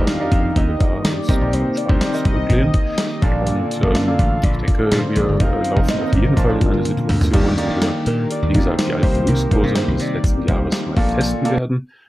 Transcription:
Already playing: D#3 A#3 D4 D#4 G4 A#4 D#5
0.07 F5, snare, closed hi-hat, tambourine
0.20 D#4 G4 A#4 D5 D#5
0.32 F2, kick, closed hi-hat
0.56 D#2 D#5, kick, closed hi-hat
0.80 kick, closed hi-hat
1.05 D#3 D5, snare, closed hi-hat, tambourine
1.28 C2 C3 D#3 C4 D#4 G4 A#4 D#5, kick, closed hi-hat
1.41 A#1
1.53 C2 C5, closed hi-hat
1.77 D5, closed hi-hat
1.89 D2 C4 D#4 G4 A#4 C5, kick
2.01 snare, closed hi-hat, tambourine
2.13 C4 D#4 G4 A#4 D#5
2.25 C2 D#5, kick, closed hi-hat
2.50 A#1, kick, closed hi-hat
2.74 kick, closed hi-hat
2.98 snare, closed hi-hat, tambourine
3.22 A#1 A#2 D3 A#3 D4 F4 A4 D5, kick, closed hi-hat
3.47 closed hi-hat
3.71 closed hi-hat
3.82 A#1 A#3 D4 F4 A4 D5, kick
3.95 F5, snare, closed hi-hat, tambourine
4.07 A#3 D4 F4 A4 D5
4.19 A1, kick, closed hi-hat
4.43 A#1 D5, kick, closed hi-hat
4.68 kick, closed hi-hat
4.92 A#2 C5, snare, closed hi-hat, tambourine
5.16 A#1 D5, closed hi-hat
5.28 G1
5.40 F1 D#3 C4 D#4 F4 A#4 D#5 F5, kick, closed hi-hat
5.64 closed hi-hat
5.76 F1 C4 D#4 F4 A#4 D#5, kick
5.89 D#5, snare, closed hi-hat, tambourine
6.00 C4 D#4 F4 A4 D#5
6.07 A#4
6.13 G1 D5, kick, closed hi-hat
6.25 F3 D#4 A#4
6.36 A#1 A#2 D3 F3 A#3 D4 F4 C5 D5 A5, kick, closed hi-hat
6.49 F3 D4 A4
6.61 A#4, kick, closed hi-hat
6.73 D3 A#3 F4
6.85 closed hi-hat, high tom
6.97 mid tom
7.09 D2, mid tom, open hi-hat
7.21 floor tom
7.33 D#2 D#3 A#3 D4 D#4 G4 D5, kick, closed hi-hat, crash
7.57 A#3 D#4 G4 D5, closed hi-hat
7.70 D#3
7.82 snare, closed hi-hat, tambourine
8.06 A#2 A#4, closed hi-hat
8.31 D5, closed hi-hat
8.43 D#2
8.54 D#3 A#3 D#4 G4 D5, kick, closed hi-hat
8.68 C5
8.79 snare, closed hi-hat, tambourine
9.03 C2 C3 G3 A#3 C4 D#4 G4 A#4 C5, kick, open hi-hat
9.15 closed hi-hat
9.27 C2 A#4, closed hi-hat
9.51 A#3 D#4 G4 A#4 C5, kick, closed hi-hat
9.63 C3
9.76 C5, snare, closed hi-hat, tambourine
9.88 C2
10.00 C3 D5, closed hi-hat
10.24 kick, closed hi-hat
10.48 C2 A#3 D#4 G4 C5, kick, closed hi-hat
10.72 snare, closed hi-hat, tambourine
10.97 A#1 A#2 D3 A#3 F4 A4 D5, kick, open hi-hat
11.09 closed hi-hat
11.21 closed hi-hat
11.45 A#3 F4 A4 D5, closed hi-hat

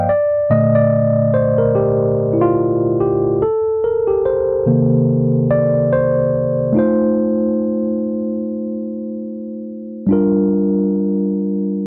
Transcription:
0.09 D5
0.50 A#2 D3 A3 D#5
0.75 D5
1.34 C5
1.58 A#4
1.75 G4
2.33 E4
2.41 F4
3.00 G4
3.42 A4
3.84 A#4
4.08 G4
4.26 C5
4.66 C3 D#3 A#3
5.51 D5
5.93 C5
6.73 A3 D#4 F4
6.79 C5
10.07 G3 D4
10.11 F4 A#4

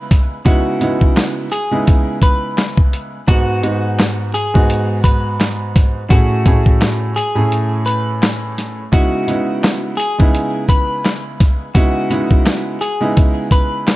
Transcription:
Already playing: C#3 G#3 B3 D#4 E4 B4
0.11 kick, snare, closed hi-hat
0.45 C#3 G#3 B3 D#4 E4 F#4, kick, closed hi-hat
0.81 C#3 G#3 B3 D#4 E4, closed hi-hat
1.01 kick
1.17 snare, clap, closed hi-hat
1.52 G#4, closed hi-hat
1.71 C#3 G#3 B3 D#4 E4
1.87 kick, closed hi-hat
2.22 B4, kick, closed hi-hat
2.58 snare, clap, closed hi-hat
2.77 kick
2.93 closed hi-hat
3.27 G#2 G#3 B3 D#4 F#4, kick, closed hi-hat
3.62 G#2 G#3 B3 D#4 F#4, closed hi-hat
3.99 snare, clap, closed hi-hat
4.34 G#4, closed hi-hat
4.54 G#2 G#3 B3 D#4 F#4, kick
4.70 closed hi-hat
5.04 B4, kick, closed hi-hat
5.41 snare, clap, closed hi-hat
5.76 kick, snare, closed hi-hat
6.10 A2 A3 C#4 E4 F#4 G#4, kick, closed hi-hat
6.46 A2 A3 C#4 E4 G#4, kick, closed hi-hat
6.66 kick
6.82 snare, clap, closed hi-hat
7.16 G#4, closed hi-hat
7.35 A2 A3 C#4 E4 G#4
7.52 closed hi-hat
7.86 B4, closed hi-hat
8.23 snare, clap, closed hi-hat
8.58 snare, closed hi-hat
8.92 C#3 G#3 B3 D#4 E4 F#4, kick, closed hi-hat
9.27 C#3 G#3 B3 D#4 E4, closed hi-hat
9.64 snare, clap, closed hi-hat
9.97 G#4, closed hi-hat
10.18 C#3 G#3 B3 D#4 E4, kick
10.35 closed hi-hat
10.69 B4, kick, closed hi-hat
11.05 snare, clap, closed hi-hat
11.40 kick, snare, closed hi-hat
11.74 C#3 G#3 B3 D#4 E4 F#4, kick, closed hi-hat
12.10 C#3 G#3 B3 D#4 E4, closed hi-hat
12.31 kick
12.46 snare, clap, closed hi-hat
12.81 G#4, closed hi-hat
13.00 C#3 G#3 B3 D#4 E4
13.17 kick, closed hi-hat
13.51 B4, kick, closed hi-hat
13.88 snare, clap, closed hi-hat

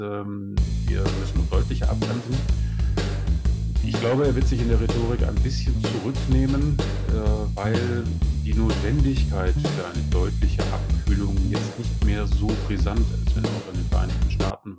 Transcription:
0.57 A1, kick, open hi-hat
0.87 kick, open hi-hat
0.95 G1
1.05 snare, open hi-hat
1.36 E2, kick, open hi-hat
1.53 A1, kick, open hi-hat
1.83 kick, open hi-hat
1.92 A2
2.02 snare, open hi-hat
2.31 A1, snare, open hi-hat
2.48 A1, kick, open hi-hat
2.79 kick, open hi-hat
2.88 G1
2.97 snare, open hi-hat
3.27 E2, kick, open hi-hat
3.45 A1, kick, open hi-hat
3.76 kick, open hi-hat
3.84 A2
3.94 snare, open hi-hat
4.24 A1, open hi-hat
4.41 A1, kick, open hi-hat
4.58 snare
4.72 kick, open hi-hat
4.79 G1
4.89 snare, open hi-hat
5.19 E2, kick, open hi-hat
5.37 A1, kick, open hi-hat
5.67 kick, open hi-hat
5.75 A2
5.84 snare, open hi-hat
6.14 A1, snare, open hi-hat
6.31 A1, kick, open hi-hat
6.47 snare
6.61 kick, open hi-hat
6.69 G1
6.79 snare, open hi-hat
7.09 E2, kick, open hi-hat
7.26 A1, kick, open hi-hat
7.57 open hi-hat
7.64 A2
7.74 F#2, snare, open hi-hat
8.04 E2, open hi-hat
8.22 D2, kick, open hi-hat
8.52 kick, open hi-hat
8.61 C2
8.69 snare, open hi-hat
8.99 A1, kick, open hi-hat
9.16 D2, kick, open hi-hat
9.47 kick, open hi-hat
9.56 D3
9.64 snare, open hi-hat
9.94 D2, open hi-hat
10.12 A1, kick, open hi-hat
10.42 kick, open hi-hat
10.50 G1
10.59 snare, open hi-hat
10.89 E2, kick, open hi-hat
11.07 A1, kick, open hi-hat
11.37 kick, open hi-hat
11.45 A2
11.54 snare, open hi-hat
11.84 A1, open hi-hat
12.01 A1, kick, open hi-hat
12.32 kick, open hi-hat
12.41 G1
12.49 snare, open hi-hat
12.79 E2, kick, open hi-hat
12.96 A1, kick, open hi-hat
13.27 kick, open hi-hat
13.36 A2
13.44 snare, open hi-hat
13.74 A1, open hi-hat
13.92 A1, kick, open hi-hat
14.08 snare
14.22 kick, open hi-hat
14.30 G1
14.40 snare, open hi-hat

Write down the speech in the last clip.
ähm, wir müssen noch deutlicher abbremsen ich glaube, er wird sich in der Rhetorik ein bisschen zurücknehmen, äh, weil die Notwendigkeit für eine deutliche Abkühlung jetzt nicht mehr so brisant ist, wenn auch in den Vereinigten Staaten